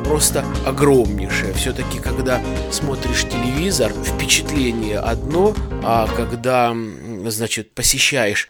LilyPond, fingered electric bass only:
\new Staff \with { instrumentName = "Fingered electric bass" } { \clef bass \time 4/4 \key bes \dorian \tempo 4 = 119 bes,,8 bes,,8. r16 des,8 bes,,8 bes,,8 aes,,8 g,,8 | aes,,8 aes,,8. r16 g,,8 aes,,8 aes,,8 r16 g,,16 ges,,16 g,,16 | aes,,8 aes,,8. r16 g,,8 aes,,8 g,,8 g,,16 aes,,16 r16 aes,,16 | bes,,8 r2. r8 | }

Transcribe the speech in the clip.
просто огромнейшая. Все-таки, когда смотришь телевизор, впечатление одно, а когда, значит, посещаешь